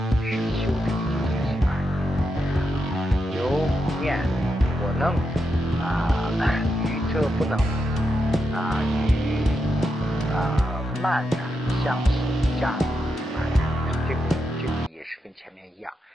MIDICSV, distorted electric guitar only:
0, 0, Header, 1, 3, 480
1, 0, Start_track
1, 0, Tempo, 746269
1, 1040, Time_signature, 4, 2, 24, 8
1, 9561, End_track
2, 0, Start_track
2, 0, Title_t, "Distorted electric guitar"
2, 0, Program_c, 0, 30
2, 0, Note_on_c, 0, 45, 66
2, 199, Note_off_c, 0, 45, 0
2, 200, Note_on_c, 0, 57, 77
2, 223, Note_on_c, 0, 52, 57
2, 323, Note_on_c, 0, 45, 72
2, 335, Note_off_c, 0, 52, 0
2, 337, Note_off_c, 0, 57, 0
2, 337, Note_on_c, 0, 52, 73
2, 345, Note_on_c, 0, 57, 81
2, 435, Note_off_c, 0, 57, 0
2, 443, Note_on_c, 0, 57, 62
2, 460, Note_off_c, 0, 52, 0
2, 463, Note_on_c, 0, 52, 54
2, 545, Note_off_c, 0, 45, 0
2, 553, Note_on_c, 0, 45, 79
2, 558, Note_off_c, 0, 52, 0
2, 561, Note_on_c, 0, 52, 84
2, 566, Note_off_c, 0, 57, 0
2, 574, Note_on_c, 0, 57, 99
2, 790, Note_off_c, 0, 45, 0
2, 798, Note_on_c, 0, 45, 72
2, 811, Note_off_c, 0, 52, 0
2, 813, Note_on_c, 0, 52, 73
2, 817, Note_off_c, 0, 57, 0
2, 825, Note_on_c, 0, 57, 75
2, 917, Note_off_c, 0, 57, 0
2, 923, Note_off_c, 0, 52, 0
2, 1025, Note_off_c, 0, 45, 0
2, 1033, Note_on_c, 0, 42, 90
2, 1048, Note_on_c, 0, 49, 93
2, 1057, Note_on_c, 0, 54, 95
2, 1386, Note_off_c, 0, 54, 0
2, 1394, Note_on_c, 0, 54, 73
2, 1410, Note_off_c, 0, 49, 0
2, 1417, Note_on_c, 0, 49, 56
2, 1508, Note_off_c, 0, 42, 0
2, 1516, Note_on_c, 0, 42, 84
2, 1524, Note_off_c, 0, 49, 0
2, 1531, Note_on_c, 0, 49, 92
2, 1532, Note_off_c, 0, 54, 0
2, 1540, Note_on_c, 0, 54, 91
2, 1751, Note_off_c, 0, 42, 0
2, 1759, Note_on_c, 0, 42, 69
2, 1767, Note_off_c, 0, 49, 0
2, 1775, Note_off_c, 0, 54, 0
2, 1775, Note_on_c, 0, 49, 77
2, 1783, Note_on_c, 0, 54, 75
2, 1880, Note_off_c, 0, 54, 0
2, 1882, Note_off_c, 0, 49, 0
2, 2121, Note_off_c, 0, 42, 0
2, 2126, Note_on_c, 0, 54, 73
2, 2147, Note_on_c, 0, 49, 58
2, 2234, Note_on_c, 0, 42, 74
2, 2240, Note_off_c, 0, 49, 0
2, 2248, Note_on_c, 0, 49, 75
2, 2251, Note_off_c, 0, 54, 0
2, 2259, Note_on_c, 0, 54, 74
2, 2349, Note_off_c, 0, 54, 0
2, 2357, Note_on_c, 0, 54, 65
2, 2374, Note_off_c, 0, 49, 0
2, 2381, Note_on_c, 0, 49, 52
2, 2470, Note_off_c, 0, 42, 0
2, 2477, Note_on_c, 0, 42, 77
2, 2483, Note_off_c, 0, 49, 0
2, 2491, Note_on_c, 0, 49, 80
2, 2492, Note_off_c, 0, 54, 0
2, 2500, Note_on_c, 0, 54, 97
2, 2709, Note_off_c, 0, 42, 0
2, 2717, Note_on_c, 0, 42, 80
2, 2718, Note_off_c, 0, 49, 0
2, 2725, Note_on_c, 0, 49, 73
2, 2730, Note_off_c, 0, 54, 0
2, 2737, Note_on_c, 0, 54, 80
2, 2834, Note_off_c, 0, 54, 0
2, 2841, Note_off_c, 0, 49, 0
2, 2945, Note_off_c, 0, 42, 0
2, 2953, Note_on_c, 0, 40, 90
2, 2961, Note_on_c, 0, 47, 100
2, 2972, Note_on_c, 0, 52, 104
2, 3312, Note_off_c, 0, 52, 0
2, 3320, Note_on_c, 0, 52, 80
2, 3335, Note_off_c, 0, 47, 0
2, 3343, Note_on_c, 0, 47, 62
2, 3430, Note_off_c, 0, 40, 0
2, 3438, Note_on_c, 0, 40, 79
2, 3442, Note_off_c, 0, 47, 0
2, 3449, Note_on_c, 0, 47, 88
2, 3454, Note_off_c, 0, 52, 0
2, 3462, Note_on_c, 0, 52, 95
2, 3670, Note_off_c, 0, 40, 0
2, 3677, Note_on_c, 0, 40, 66
2, 3686, Note_off_c, 0, 47, 0
2, 3694, Note_off_c, 0, 52, 0
2, 3694, Note_on_c, 0, 47, 77
2, 3701, Note_on_c, 0, 52, 78
2, 3796, Note_off_c, 0, 52, 0
2, 3802, Note_off_c, 0, 47, 0
2, 3906, Note_off_c, 0, 40, 0
2, 3916, Note_on_c, 0, 45, 90
2, 3928, Note_on_c, 0, 52, 91
2, 3941, Note_on_c, 0, 57, 92
2, 4028, Note_off_c, 0, 57, 0
2, 4035, Note_on_c, 0, 57, 75
2, 4053, Note_off_c, 0, 52, 0
2, 4061, Note_on_c, 0, 52, 61
2, 4143, Note_off_c, 0, 45, 0
2, 4150, Note_on_c, 0, 45, 66
2, 4161, Note_off_c, 0, 52, 0
2, 4168, Note_off_c, 0, 57, 0
2, 4168, Note_on_c, 0, 52, 73
2, 4176, Note_on_c, 0, 57, 73
2, 4266, Note_off_c, 0, 57, 0
2, 4274, Note_on_c, 0, 57, 69
2, 4288, Note_off_c, 0, 52, 0
2, 4296, Note_on_c, 0, 52, 51
2, 4388, Note_off_c, 0, 45, 0
2, 4396, Note_on_c, 0, 45, 88
2, 4399, Note_off_c, 0, 52, 0
2, 4407, Note_on_c, 0, 52, 89
2, 4411, Note_off_c, 0, 57, 0
2, 4418, Note_on_c, 0, 57, 95
2, 4624, Note_off_c, 0, 45, 0
2, 4632, Note_on_c, 0, 45, 80
2, 4638, Note_off_c, 0, 52, 0
2, 4645, Note_on_c, 0, 52, 80
2, 4650, Note_off_c, 0, 57, 0
2, 4657, Note_on_c, 0, 57, 78
2, 4755, Note_off_c, 0, 57, 0
2, 4758, Note_off_c, 0, 52, 0
2, 4862, Note_off_c, 0, 45, 0
2, 4878, Note_on_c, 0, 38, 78
2, 5125, Note_on_c, 0, 45, 70
2, 5368, Note_on_c, 0, 50, 67
2, 5607, Note_on_c, 0, 57, 67
2, 5827, Note_off_c, 0, 50, 0
2, 5835, Note_on_c, 0, 50, 74
2, 6065, Note_off_c, 0, 45, 0
2, 6073, Note_on_c, 0, 45, 69
2, 6078, Note_off_c, 0, 38, 0
2, 6312, Note_off_c, 0, 57, 0
2, 6320, Note_on_c, 0, 57, 70
2, 6550, Note_off_c, 0, 50, 0
2, 6558, Note_on_c, 0, 50, 68
2, 6796, Note_off_c, 0, 45, 0
2, 6798, Note_off_c, 0, 50, 0
2, 6799, Note_off_c, 0, 57, 0
2, 6805, Note_on_c, 0, 47, 74
2, 7036, Note_on_c, 0, 59, 75
2, 7281, Note_on_c, 0, 62, 73
2, 7528, Note_on_c, 0, 66, 68
2, 7764, Note_off_c, 0, 62, 0
2, 7771, Note_on_c, 0, 62, 73
2, 7997, Note_off_c, 0, 59, 0
2, 8001, Note_off_c, 0, 47, 0
2, 8005, Note_on_c, 0, 59, 70
2, 8235, Note_off_c, 0, 66, 0
2, 8243, Note_on_c, 0, 66, 68
2, 8471, Note_off_c, 0, 62, 0
2, 8479, Note_on_c, 0, 62, 76
2, 8709, Note_on_c, 0, 39, 77
2, 8718, Note_off_c, 0, 62, 0
2, 8720, Note_off_c, 0, 66, 0
2, 8721, Note_off_c, 0, 59, 0
2, 8949, Note_on_c, 0, 46, 72
2, 9192, Note_on_c, 0, 51, 70
2, 9428, Note_on_c, 0, 55, 68
2, 9561, Note_off_c, 0, 39, 0
2, 9561, Note_off_c, 0, 46, 0
2, 9561, Note_off_c, 0, 51, 0
2, 9561, Note_off_c, 0, 55, 0
2, 9561, End_track
3, 0, Start_track
3, 0, Title_t, "Muted distorted electric guitar strokes"
3, 925, Note_on_c, 9, 29, 48
3, 989, Note_off_c, 9, 29, 0
3, 1887, Note_on_c, 9, 29, 43
3, 1952, Note_off_c, 9, 29, 0
3, 2842, Note_on_c, 9, 29, 51
3, 2906, Note_off_c, 9, 29, 0
3, 3804, Note_on_c, 9, 29, 48
3, 3868, Note_off_c, 9, 29, 0
3, 4762, Note_on_c, 9, 29, 50
3, 4827, Note_off_c, 9, 29, 0
3, 9561, End_track
0, 0, End_of_file